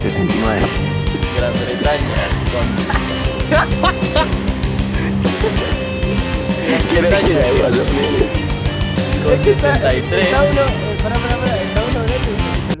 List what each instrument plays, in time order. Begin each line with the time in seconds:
Already playing: picked electric bass G1
0.00 distorted electric guitar G2 D3
0.10 lead electric guitar G4
0.28 picked electric bass C#2, distorted electric guitar C#3 G#3, snare, open hi-hat
0.45 picked electric bass G1, distorted electric guitar G2 D3, kick
0.60 picked electric bass A#1, distorted electric guitar A#2 F3, kick
0.74 picked electric bass G1, lead electric guitar A#4, kick
0.78 distorted electric guitar G2 D3
0.91 open hi-hat
1.07 picked electric bass G1, distorted electric guitar G2 D3, kick
1.23 picked electric bass C2, distorted electric guitar C3 G3, kick
1.37 picked electric bass G1, distorted electric guitar G2 D3, lead electric guitar C5, kick
1.54 lead electric guitar D5, snare, open hi-hat
1.85 picked electric bass D2, distorted electric guitar D3 A3, kick
2.00 picked electric bass G1, distorted electric guitar G2 D3, kick
2.16 picked electric bass C2, distorted electric guitar C3 G3, kick, open hi-hat
2.31 picked electric bass C2, distorted electric guitar C3 G3, kick
2.47 picked electric bass F2, distorted electric guitar F3 C4, kick
2.62 picked electric bass C2, distorted electric guitar C3 G3, kick
2.78 picked electric bass C2, distorted electric guitar C3 G3, snare, open hi-hat
2.91 picked electric bass C2, distorted electric guitar C3 G3 C4, kick
2.95 distorted electric guitar C3 G3 C4
3.10 lead electric guitar D5
3.24 picked electric bass C2, distorted electric guitar C3 G3, lead electric guitar C5, kick
3.40 picked electric bass C2, distorted electric guitar C3 G3, lead electric guitar A#4, kick, open hi-hat
3.55 picked electric bass C2, distorted electric guitar C3 G3, kick
3.71 picked electric bass C2, distorted electric guitar C3 G3, lead electric guitar C5, kick
3.86 picked electric bass C2, distorted electric guitar C3 G3, kick
4.02 picked electric bass C2, distorted electric guitar C3 G3, snare, open hi-hat
4.17 picked electric bass C2, distorted electric guitar C3 G3, kick
4.32 picked electric bass C2, distorted electric guitar C3 G3, kick
4.48 picked electric bass C2, distorted electric guitar C3 G3, kick
4.63 picked electric bass C2, distorted electric guitar C3 G3, kick, open hi-hat
4.79 picked electric bass C2, distorted electric guitar C3 G3, kick
4.94 picked electric bass C2, distorted electric guitar C3 G3, kick
5.25 picked electric bass F#2, distorted electric guitar F#3 C#4, snare, open hi-hat
5.41 picked electric bass C2, distorted electric guitar C3 G3, kick
5.56 picked electric bass D#2, distorted electric guitar D#3 A#3, lead electric guitar D5, kick
5.71 picked electric bass C2, distorted electric guitar C3 G3, lead electric guitar C5, kick
5.87 open hi-hat
6.02 picked electric bass C2, distorted electric guitar C3 G3, kick
6.12 lead electric guitar A#4
6.18 picked electric bass F2, distorted electric guitar F3 C4, lead electric guitar C5, kick
6.33 picked electric bass C2, distorted electric guitar C3 G3, kick
6.49 snare, open hi-hat
6.80 picked electric bass G2, distorted electric guitar G3 D4, kick
6.95 picked electric bass C2, distorted electric guitar C3 G3, kick
7.11 picked electric bass G1, distorted electric guitar G2 D3, kick, open hi-hat
7.26 picked electric bass G1, distorted electric guitar G2 D3, kick
7.41 picked electric bass C2, distorted electric guitar C3 G3, kick
7.56 picked electric bass G1, distorted electric guitar G2 D3, kick
7.71 picked electric bass G1, distorted electric guitar G2 D3, snare, open hi-hat
7.87 picked electric bass G1, distorted electric guitar G2 D3 G3, kick
8.05 lead electric guitar D5
8.18 picked electric bass G1, distorted electric guitar G2 D3, lead electric guitar C5, kick
8.34 picked electric bass G1, distorted electric guitar G2 D3, lead electric guitar A#4, kick, open hi-hat
8.49 picked electric bass G1, distorted electric guitar G2 D3, kick
8.65 picked electric bass G1, distorted electric guitar G2 D3, lead electric guitar D5, kick
8.81 picked electric bass G1, distorted electric guitar G2 D3, kick
8.96 picked electric bass G1, distorted electric guitar G2 D3, lead electric guitar C5, snare, open hi-hat
9.11 picked electric bass G1, distorted electric guitar G2 D3, kick
9.27 picked electric bass G1, distorted electric guitar G2 D3, kick
9.43 picked electric bass G1, distorted electric guitar G2 D3, lead electric guitar A#4, kick
9.59 picked electric bass G1, distorted electric guitar G2 D3, kick, open hi-hat
9.74 picked electric bass G1, distorted electric guitar G2 D3, kick
9.89 picked electric bass G1, distorted electric guitar G2 D3, kick
10.05 lead electric guitar G4
10.21 picked electric bass C#2, distorted electric guitar C#3 G#3, snare, open hi-hat
10.36 picked electric bass G1, distorted electric guitar G2 D3, kick
10.52 picked electric bass A#1, distorted electric guitar A#2 F3, kick
10.68 picked electric bass G1, distorted electric guitar G2 D3, lead electric guitar A#4, kick
10.84 open hi-hat
10.99 picked electric bass G1, distorted electric guitar G2 D3, kick
11.15 picked electric bass C2, distorted electric guitar C3 G3, kick
11.30 picked electric bass G1, distorted electric guitar G2 D3, lead electric guitar C5, kick
11.46 lead electric guitar D5, snare, open hi-hat
11.77 picked electric bass D2, distorted electric guitar D3 A3, kick
11.92 picked electric bass G1, distorted electric guitar G2 D3, kick
12.08 picked electric bass C2, distorted electric guitar C3 G3, kick, open hi-hat
12.23 picked electric bass C2, distorted electric guitar C3 G3, kick
12.39 picked electric bass F2, distorted electric guitar F3 C4, kick
12.54 picked electric bass C2, distorted electric guitar C3 G3, kick
12.69 picked electric bass C2, distorted electric guitar C3 G3, snare, open hi-hat